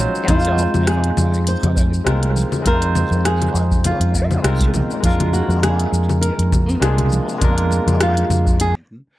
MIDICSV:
0, 0, Header, 1, 5, 480
1, 0, Start_track
1, 0, Tempo, 594059
1, 229, Time_signature, 4, 2, 24, 8
1, 7072, End_track
2, 0, Start_track
2, 0, Title_t, "Nylon-string guitar"
2, 0, Program_c, 0, 24
2, 0, Note_on_c, 0, 73, 103
2, 101, Note_off_c, 0, 73, 0
2, 240, Note_on_c, 0, 65, 88
2, 682, Note_off_c, 0, 65, 0
2, 718, Note_on_c, 0, 68, 90
2, 1199, Note_on_c, 0, 72, 90
2, 1208, Note_off_c, 0, 68, 0
2, 1882, Note_off_c, 0, 72, 0
2, 2159, Note_on_c, 0, 70, 115
2, 2628, Note_off_c, 0, 70, 0
2, 2631, Note_on_c, 0, 68, 91
2, 3116, Note_off_c, 0, 68, 0
2, 3119, Note_on_c, 0, 65, 78
2, 3802, Note_off_c, 0, 65, 0
2, 4078, Note_on_c, 0, 65, 88
2, 4304, Note_off_c, 0, 65, 0
2, 4308, Note_on_c, 0, 66, 83
2, 4531, Note_off_c, 0, 66, 0
2, 4546, Note_on_c, 0, 68, 91
2, 4995, Note_off_c, 0, 68, 0
2, 5021, Note_on_c, 0, 70, 104
2, 5712, Note_off_c, 0, 70, 0
2, 6484, Note_on_c, 0, 65, 92
2, 6954, Note_off_c, 0, 65, 0
2, 6957, Note_on_c, 0, 68, 113
2, 7072, Note_off_c, 0, 68, 0
2, 7072, End_track
3, 0, Start_track
3, 0, Title_t, "Tine electric piano"
3, 0, Program_c, 1, 4
3, 0, Control_c, 1, 64, 127
3, 0, Note_on_c, 1, 54, 93
3, 0, Note_on_c, 1, 61, 85
3, 0, Note_on_c, 1, 63, 80
3, 0, Note_on_c, 1, 65, 84
3, 1, Note_on_c, 1, 72, 101
3, 196, Note_off_c, 1, 54, 0
3, 196, Note_on_c, 1, 56, 96
3, 199, Note_off_c, 1, 61, 0
3, 203, Note_off_c, 1, 63, 0
3, 206, Note_off_c, 1, 65, 0
3, 209, Note_off_c, 1, 72, 0
3, 210, Note_on_c, 1, 60, 89
3, 224, Note_on_c, 1, 63, 83
3, 235, Note_on_c, 1, 65, 85
3, 240, Control_c, 1, 64, 0
3, 249, Note_on_c, 1, 72, 97
3, 364, Control_c, 1, 64, 127
3, 1626, Note_off_c, 1, 56, 0
3, 1633, Note_off_c, 1, 60, 0
3, 1641, Note_off_c, 1, 63, 0
3, 1646, Note_off_c, 1, 65, 0
3, 1650, Note_on_c, 1, 56, 88
3, 1653, Note_off_c, 1, 72, 0
3, 1654, Note_on_c, 1, 60, 78
3, 1662, Note_on_c, 1, 63, 73
3, 1667, Note_on_c, 1, 65, 77
3, 1672, Note_on_c, 1, 70, 93
3, 2107, Note_off_c, 1, 56, 0
3, 2115, Note_off_c, 1, 60, 0
3, 2117, Note_on_c, 1, 56, 89
3, 2120, Note_off_c, 1, 63, 0
3, 2122, Note_off_c, 1, 65, 0
3, 2124, Note_off_c, 1, 70, 0
3, 2130, Note_on_c, 1, 60, 85
3, 2139, Note_on_c, 1, 63, 79
3, 2154, Note_on_c, 1, 65, 88
3, 2164, Note_on_c, 1, 72, 107
3, 3547, Note_off_c, 1, 56, 0
3, 3553, Note_off_c, 1, 60, 0
3, 3558, Note_off_c, 1, 63, 0
3, 3566, Note_off_c, 1, 65, 0
3, 3571, Note_off_c, 1, 72, 0
3, 3572, Note_on_c, 1, 56, 84
3, 3577, Note_on_c, 1, 60, 78
3, 3584, Note_on_c, 1, 63, 81
3, 3592, Note_on_c, 1, 65, 82
3, 3596, Note_on_c, 1, 70, 97
3, 4035, Note_off_c, 1, 56, 0
3, 4037, Note_off_c, 1, 60, 0
3, 4040, Note_off_c, 1, 63, 0
3, 4043, Note_on_c, 1, 56, 95
3, 4044, Note_off_c, 1, 65, 0
3, 4047, Note_off_c, 1, 70, 0
3, 4056, Note_on_c, 1, 58, 84
3, 4068, Note_on_c, 1, 62, 87
3, 4079, Control_c, 1, 64, 0
3, 4081, Note_on_c, 1, 65, 82
3, 4093, Note_on_c, 1, 70, 99
3, 4222, Control_c, 1, 64, 127
3, 5470, Note_off_c, 1, 56, 0
3, 5477, Note_off_c, 1, 58, 0
3, 5483, Note_off_c, 1, 62, 0
3, 5489, Note_off_c, 1, 65, 0
3, 5495, Note_off_c, 1, 70, 0
3, 5495, Note_on_c, 1, 56, 90
3, 5500, Note_on_c, 1, 58, 83
3, 5505, Note_on_c, 1, 62, 79
3, 5512, Note_on_c, 1, 65, 82
3, 5521, Note_on_c, 1, 68, 96
3, 5956, Note_off_c, 1, 56, 0
3, 5959, Note_off_c, 1, 58, 0
3, 5961, Note_off_c, 1, 62, 0
3, 5965, Note_off_c, 1, 65, 0
3, 5965, Note_on_c, 1, 56, 94
3, 5969, Note_off_c, 1, 68, 0
3, 5978, Note_on_c, 1, 58, 90
3, 5991, Note_on_c, 1, 62, 83
3, 6004, Note_on_c, 1, 65, 87
3, 6015, Note_on_c, 1, 70, 107
3, 7072, Note_off_c, 1, 56, 0
3, 7072, Note_off_c, 1, 58, 0
3, 7072, Note_off_c, 1, 62, 0
3, 7072, Note_off_c, 1, 65, 0
3, 7072, Note_off_c, 1, 70, 0
3, 7072, End_track
4, 0, Start_track
4, 0, Title_t, "Fretless electric bass"
4, 0, Program_c, 2, 35
4, 228, Note_on_c, 2, 41, 91
4, 527, Note_off_c, 2, 41, 0
4, 602, Note_on_c, 2, 41, 86
4, 890, Note_off_c, 2, 41, 0
4, 947, Note_on_c, 2, 41, 84
4, 1247, Note_off_c, 2, 41, 0
4, 1317, Note_on_c, 2, 41, 96
4, 1607, Note_off_c, 2, 41, 0
4, 1665, Note_on_c, 2, 36, 81
4, 1966, Note_off_c, 2, 36, 0
4, 2145, Note_on_c, 2, 41, 96
4, 2446, Note_off_c, 2, 41, 0
4, 2512, Note_on_c, 2, 41, 86
4, 2805, Note_off_c, 2, 41, 0
4, 2862, Note_on_c, 2, 41, 81
4, 3164, Note_off_c, 2, 41, 0
4, 3232, Note_on_c, 2, 41, 103
4, 3524, Note_off_c, 2, 41, 0
4, 3588, Note_on_c, 2, 36, 83
4, 3887, Note_off_c, 2, 36, 0
4, 4068, Note_on_c, 2, 41, 102
4, 4367, Note_off_c, 2, 41, 0
4, 4432, Note_on_c, 2, 41, 88
4, 4725, Note_off_c, 2, 41, 0
4, 4786, Note_on_c, 2, 41, 85
4, 5086, Note_off_c, 2, 41, 0
4, 5159, Note_on_c, 2, 41, 96
4, 5448, Note_off_c, 2, 41, 0
4, 5505, Note_on_c, 2, 36, 86
4, 5806, Note_off_c, 2, 36, 0
4, 5989, Note_on_c, 2, 41, 92
4, 6288, Note_off_c, 2, 41, 0
4, 6356, Note_on_c, 2, 41, 88
4, 6646, Note_off_c, 2, 41, 0
4, 6703, Note_on_c, 2, 41, 86
4, 7072, Note_off_c, 2, 41, 0
4, 7072, End_track
5, 0, Start_track
5, 0, Title_t, "Drums"
5, 122, Note_on_c, 9, 82, 44
5, 203, Note_off_c, 9, 82, 0
5, 227, Note_on_c, 9, 42, 61
5, 227, Note_on_c, 9, 64, 70
5, 228, Note_off_c, 9, 64, 0
5, 228, Note_on_c, 9, 36, 111
5, 228, Note_on_c, 9, 64, 67
5, 231, Note_on_c, 9, 82, 32
5, 308, Note_off_c, 9, 42, 0
5, 309, Note_off_c, 9, 36, 0
5, 309, Note_off_c, 9, 64, 0
5, 311, Note_off_c, 9, 82, 0
5, 361, Note_on_c, 9, 42, 37
5, 442, Note_off_c, 9, 42, 0
5, 467, Note_on_c, 9, 63, 81
5, 470, Note_on_c, 9, 82, 73
5, 547, Note_off_c, 9, 63, 0
5, 551, Note_off_c, 9, 82, 0
5, 599, Note_on_c, 9, 64, 80
5, 602, Note_on_c, 9, 82, 43
5, 680, Note_off_c, 9, 64, 0
5, 683, Note_off_c, 9, 82, 0
5, 705, Note_on_c, 9, 37, 86
5, 705, Note_on_c, 9, 42, 56
5, 708, Note_on_c, 9, 82, 30
5, 786, Note_off_c, 9, 37, 0
5, 786, Note_off_c, 9, 42, 0
5, 789, Note_off_c, 9, 82, 0
5, 838, Note_on_c, 9, 42, 38
5, 919, Note_off_c, 9, 42, 0
5, 946, Note_on_c, 9, 64, 79
5, 950, Note_on_c, 9, 82, 76
5, 1027, Note_off_c, 9, 64, 0
5, 1031, Note_off_c, 9, 82, 0
5, 1081, Note_on_c, 9, 82, 46
5, 1162, Note_off_c, 9, 82, 0
5, 1187, Note_on_c, 9, 42, 61
5, 1190, Note_on_c, 9, 82, 34
5, 1268, Note_off_c, 9, 42, 0
5, 1271, Note_off_c, 9, 82, 0
5, 1320, Note_on_c, 9, 42, 38
5, 1320, Note_on_c, 9, 64, 74
5, 1401, Note_off_c, 9, 42, 0
5, 1401, Note_off_c, 9, 64, 0
5, 1428, Note_on_c, 9, 36, 99
5, 1430, Note_on_c, 9, 82, 78
5, 1509, Note_off_c, 9, 36, 0
5, 1511, Note_off_c, 9, 82, 0
5, 1564, Note_on_c, 9, 82, 41
5, 1644, Note_off_c, 9, 82, 0
5, 1669, Note_on_c, 9, 37, 93
5, 1669, Note_on_c, 9, 42, 58
5, 1669, Note_on_c, 9, 64, 68
5, 1673, Note_on_c, 9, 82, 32
5, 1750, Note_off_c, 9, 37, 0
5, 1750, Note_off_c, 9, 42, 0
5, 1750, Note_off_c, 9, 64, 0
5, 1754, Note_off_c, 9, 82, 0
5, 1800, Note_on_c, 9, 42, 42
5, 1800, Note_on_c, 9, 63, 66
5, 1881, Note_off_c, 9, 42, 0
5, 1881, Note_off_c, 9, 63, 0
5, 1909, Note_on_c, 9, 64, 74
5, 1910, Note_on_c, 9, 82, 69
5, 1989, Note_off_c, 9, 64, 0
5, 1990, Note_off_c, 9, 82, 0
5, 2037, Note_on_c, 9, 64, 79
5, 2040, Note_on_c, 9, 82, 45
5, 2118, Note_off_c, 9, 64, 0
5, 2121, Note_off_c, 9, 82, 0
5, 2147, Note_on_c, 9, 36, 104
5, 2147, Note_on_c, 9, 42, 63
5, 2147, Note_on_c, 9, 64, 74
5, 2150, Note_on_c, 9, 82, 29
5, 2227, Note_off_c, 9, 42, 0
5, 2227, Note_off_c, 9, 64, 0
5, 2228, Note_off_c, 9, 36, 0
5, 2231, Note_off_c, 9, 82, 0
5, 2278, Note_on_c, 9, 42, 40
5, 2359, Note_off_c, 9, 42, 0
5, 2386, Note_on_c, 9, 64, 79
5, 2387, Note_on_c, 9, 63, 73
5, 2390, Note_on_c, 9, 82, 71
5, 2467, Note_off_c, 9, 64, 0
5, 2468, Note_off_c, 9, 63, 0
5, 2470, Note_off_c, 9, 82, 0
5, 2522, Note_on_c, 9, 82, 41
5, 2603, Note_off_c, 9, 82, 0
5, 2628, Note_on_c, 9, 37, 92
5, 2628, Note_on_c, 9, 42, 62
5, 2632, Note_on_c, 9, 82, 31
5, 2709, Note_off_c, 9, 37, 0
5, 2709, Note_off_c, 9, 42, 0
5, 2713, Note_off_c, 9, 82, 0
5, 2760, Note_on_c, 9, 42, 38
5, 2760, Note_on_c, 9, 64, 72
5, 2841, Note_off_c, 9, 42, 0
5, 2841, Note_off_c, 9, 64, 0
5, 2871, Note_on_c, 9, 82, 78
5, 2952, Note_off_c, 9, 82, 0
5, 3000, Note_on_c, 9, 36, 91
5, 3003, Note_on_c, 9, 82, 42
5, 3081, Note_off_c, 9, 36, 0
5, 3083, Note_off_c, 9, 82, 0
5, 3106, Note_on_c, 9, 42, 69
5, 3106, Note_on_c, 9, 64, 75
5, 3110, Note_on_c, 9, 82, 32
5, 3187, Note_off_c, 9, 42, 0
5, 3187, Note_off_c, 9, 64, 0
5, 3190, Note_off_c, 9, 82, 0
5, 3239, Note_on_c, 9, 42, 43
5, 3320, Note_off_c, 9, 42, 0
5, 3348, Note_on_c, 9, 36, 52
5, 3350, Note_on_c, 9, 82, 78
5, 3429, Note_off_c, 9, 36, 0
5, 3431, Note_off_c, 9, 82, 0
5, 3480, Note_on_c, 9, 64, 77
5, 3484, Note_on_c, 9, 82, 39
5, 3561, Note_off_c, 9, 64, 0
5, 3564, Note_off_c, 9, 82, 0
5, 3591, Note_on_c, 9, 37, 89
5, 3591, Note_on_c, 9, 42, 64
5, 3594, Note_on_c, 9, 82, 29
5, 3671, Note_off_c, 9, 37, 0
5, 3671, Note_off_c, 9, 42, 0
5, 3675, Note_off_c, 9, 82, 0
5, 3721, Note_on_c, 9, 36, 94
5, 3722, Note_on_c, 9, 42, 45
5, 3725, Note_on_c, 9, 63, 58
5, 3802, Note_off_c, 9, 36, 0
5, 3803, Note_off_c, 9, 42, 0
5, 3806, Note_off_c, 9, 63, 0
5, 3827, Note_on_c, 9, 64, 74
5, 3831, Note_on_c, 9, 82, 69
5, 3832, Note_off_c, 9, 64, 0
5, 3832, Note_on_c, 9, 64, 75
5, 3912, Note_off_c, 9, 64, 0
5, 3912, Note_off_c, 9, 82, 0
5, 3964, Note_on_c, 9, 82, 44
5, 4045, Note_off_c, 9, 82, 0
5, 4063, Note_on_c, 9, 64, 75
5, 4069, Note_on_c, 9, 36, 101
5, 4070, Note_on_c, 9, 42, 64
5, 4073, Note_on_c, 9, 82, 31
5, 4144, Note_off_c, 9, 64, 0
5, 4150, Note_off_c, 9, 36, 0
5, 4150, Note_off_c, 9, 42, 0
5, 4154, Note_off_c, 9, 82, 0
5, 4202, Note_on_c, 9, 42, 41
5, 4202, Note_on_c, 9, 64, 82
5, 4283, Note_off_c, 9, 42, 0
5, 4283, Note_off_c, 9, 64, 0
5, 4307, Note_on_c, 9, 63, 71
5, 4313, Note_on_c, 9, 82, 70
5, 4387, Note_off_c, 9, 63, 0
5, 4393, Note_off_c, 9, 82, 0
5, 4446, Note_on_c, 9, 82, 39
5, 4526, Note_off_c, 9, 82, 0
5, 4551, Note_on_c, 9, 37, 91
5, 4551, Note_on_c, 9, 42, 68
5, 4551, Note_on_c, 9, 64, 80
5, 4555, Note_on_c, 9, 82, 30
5, 4632, Note_off_c, 9, 37, 0
5, 4632, Note_off_c, 9, 42, 0
5, 4632, Note_off_c, 9, 64, 0
5, 4636, Note_off_c, 9, 82, 0
5, 4682, Note_on_c, 9, 42, 41
5, 4763, Note_off_c, 9, 42, 0
5, 4796, Note_on_c, 9, 82, 72
5, 4877, Note_off_c, 9, 82, 0
5, 4924, Note_on_c, 9, 64, 75
5, 4927, Note_on_c, 9, 82, 41
5, 5005, Note_off_c, 9, 64, 0
5, 5008, Note_off_c, 9, 82, 0
5, 5031, Note_on_c, 9, 42, 70
5, 5034, Note_on_c, 9, 82, 31
5, 5111, Note_off_c, 9, 42, 0
5, 5115, Note_off_c, 9, 82, 0
5, 5164, Note_on_c, 9, 42, 45
5, 5245, Note_off_c, 9, 42, 0
5, 5270, Note_on_c, 9, 36, 94
5, 5272, Note_on_c, 9, 64, 79
5, 5275, Note_on_c, 9, 82, 68
5, 5351, Note_off_c, 9, 36, 0
5, 5353, Note_off_c, 9, 64, 0
5, 5356, Note_off_c, 9, 82, 0
5, 5406, Note_on_c, 9, 82, 40
5, 5487, Note_off_c, 9, 82, 0
5, 5513, Note_on_c, 9, 37, 93
5, 5513, Note_on_c, 9, 42, 65
5, 5516, Note_on_c, 9, 82, 32
5, 5594, Note_off_c, 9, 37, 0
5, 5594, Note_off_c, 9, 42, 0
5, 5597, Note_off_c, 9, 82, 0
5, 5643, Note_on_c, 9, 42, 43
5, 5643, Note_on_c, 9, 64, 78
5, 5646, Note_on_c, 9, 63, 60
5, 5723, Note_off_c, 9, 42, 0
5, 5723, Note_off_c, 9, 64, 0
5, 5727, Note_off_c, 9, 63, 0
5, 5752, Note_on_c, 9, 64, 78
5, 5754, Note_on_c, 9, 82, 72
5, 5833, Note_off_c, 9, 64, 0
5, 5835, Note_off_c, 9, 82, 0
5, 5888, Note_on_c, 9, 82, 42
5, 5969, Note_off_c, 9, 82, 0
5, 5987, Note_on_c, 9, 64, 78
5, 5990, Note_on_c, 9, 36, 118
5, 5991, Note_off_c, 9, 64, 0
5, 5991, Note_on_c, 9, 42, 67
5, 5991, Note_on_c, 9, 64, 79
5, 5995, Note_on_c, 9, 82, 31
5, 6071, Note_off_c, 9, 36, 0
5, 6072, Note_off_c, 9, 42, 0
5, 6072, Note_off_c, 9, 64, 0
5, 6076, Note_off_c, 9, 82, 0
5, 6122, Note_on_c, 9, 42, 41
5, 6203, Note_off_c, 9, 42, 0
5, 6228, Note_on_c, 9, 63, 76
5, 6236, Note_on_c, 9, 82, 72
5, 6308, Note_off_c, 9, 63, 0
5, 6317, Note_off_c, 9, 82, 0
5, 6365, Note_on_c, 9, 42, 33
5, 6365, Note_on_c, 9, 64, 81
5, 6368, Note_on_c, 9, 82, 41
5, 6445, Note_off_c, 9, 42, 0
5, 6445, Note_off_c, 9, 64, 0
5, 6449, Note_off_c, 9, 82, 0
5, 6468, Note_on_c, 9, 37, 100
5, 6468, Note_on_c, 9, 42, 65
5, 6472, Note_on_c, 9, 82, 33
5, 6549, Note_off_c, 9, 37, 0
5, 6549, Note_off_c, 9, 42, 0
5, 6552, Note_off_c, 9, 82, 0
5, 6603, Note_on_c, 9, 42, 40
5, 6683, Note_off_c, 9, 42, 0
5, 6709, Note_on_c, 9, 64, 79
5, 6712, Note_on_c, 9, 82, 76
5, 6790, Note_off_c, 9, 64, 0
5, 6793, Note_off_c, 9, 82, 0
5, 6842, Note_on_c, 9, 36, 102
5, 6844, Note_on_c, 9, 82, 43
5, 6923, Note_off_c, 9, 36, 0
5, 6924, Note_off_c, 9, 82, 0
5, 6947, Note_on_c, 9, 42, 74
5, 6951, Note_on_c, 9, 82, 31
5, 7028, Note_off_c, 9, 42, 0
5, 7031, Note_off_c, 9, 82, 0
5, 7072, End_track
0, 0, End_of_file